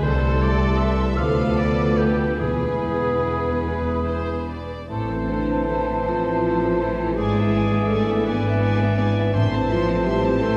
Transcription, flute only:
0.06 C6
1.18 D6
2.42 B5
4.89 A5
7.18 G#5
8.26 G#5
9.35 A5
10.43 A5

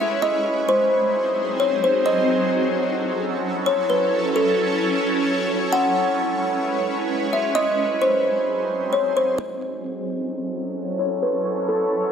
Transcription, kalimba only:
0.00 E5
0.22 D#5
0.69 C5
1.60 C#5
1.84 C5
2.06 D#5
3.66 C#5
3.90 B4
4.36 A4
5.73 F#5
7.33 E5
7.55 D#5
8.02 C5
8.93 C#5
9.17 C5
9.38 D#5
10.99 C#5
11.22 B4
11.69 A4

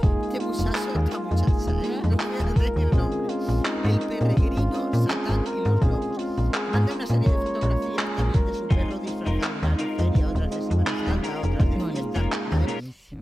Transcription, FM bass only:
0.03 F1
0.59 F1
0.95 D#2
1.31 F2
1.67 D#1
2.04 F2
2.40 D#1
2.76 D#2
2.92 A#1
3.48 A#1
3.84 G#2
4.21 A#2
4.37 G#1
4.57 G#1
4.93 A#2
5.29 G#1
5.65 G#2
5.82 A#1
6.38 A#1
6.74 G#2
7.10 A#2
7.62 A#1
8.18 A#1
8.71 F1
9.27 F1
9.63 D#2
9.99 F2
10.15 D#1
10.35 D#1
10.71 F2
11.07 D#1
11.43 F1
11.60 F1
12.16 F1
12.52 D#2

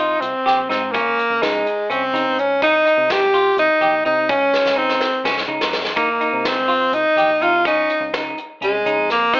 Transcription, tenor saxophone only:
Already playing: D#4
0.20 C4
0.70 C4
0.92 A#3
1.42 G#3
1.91 C4
2.39 C#4
2.63 D#4
3.11 G4
3.59 D#4
4.06 D#4
4.30 C#4
4.77 C4
5.96 A#3
6.46 C4
6.94 D#4
7.43 F4
7.67 D#4
8.64 G#3
9.11 A#3
9.35 C4

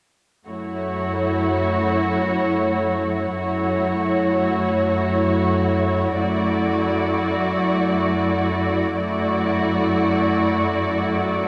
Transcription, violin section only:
0.49 F#4 C#5
3.37 F#4 C#5
6.18 F#4 D5
8.98 F#4 D5

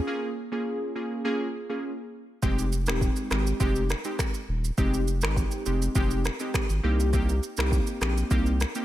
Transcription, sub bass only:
2.43 F1
2.87 D#1
3.31 G#1
3.60 F1
4.49 D#1
4.78 F1
5.23 G#1
5.66 F1
5.95 F1
6.70 G#1
6.84 C2
7.58 C2
8.01 A#1
8.31 C2

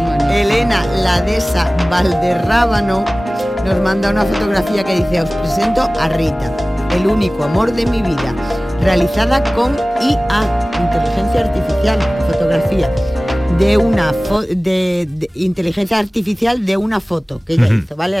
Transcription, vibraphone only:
Already playing: F5
1.17 D#5
2.06 G5
2.13 F5
3.39 C5
3.65 D5
3.72 C5
4.35 D#5
4.99 D#5
5.49 F5
5.95 D#5
8.82 D5
9.78 F5
10.73 F5
11.37 D#5
11.69 D5
12.33 D5
12.64 C5
13.61 C5
13.93 C5
14.25 D5

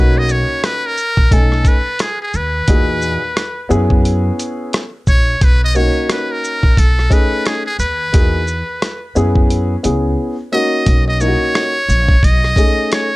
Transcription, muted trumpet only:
0.00 B4
0.18 D#5
0.31 C#5
0.65 B4
0.86 A#4
1.33 A4
1.68 B4
2.01 G#4
2.22 G#4
2.36 B4
5.09 C#5
5.44 B4
5.64 D#5
5.76 C#5
6.12 B4
6.32 A#4
6.79 A4
7.13 B4
7.47 G#4
7.66 G#4
7.80 B4
10.53 D#5
11.08 D#5
11.21 C#5
12.25 D#5
12.93 C#5

